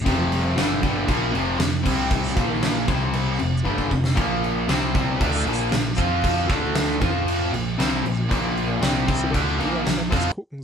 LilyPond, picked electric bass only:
\new Staff \with { instrumentName = "Picked electric bass" } { \clef bass \time 4/4 \key bes \lydian \tempo 4 = 116 f,,4 g,,8 g,,8 bes,,8 f,,8 f,,8 c,8~ | c,8 bes,,4 c,4 f,,8 g,,8 f,,8 | bes,,4 c,8 c,8 d,8 bes,,8 bes,,8 f,8~ | f,8 d,4 f,4 bes,,8 c,8 bes,,8 |
bes,,4 c,8 c,8 d,8 bes,,8 bes,,8 f,8 | }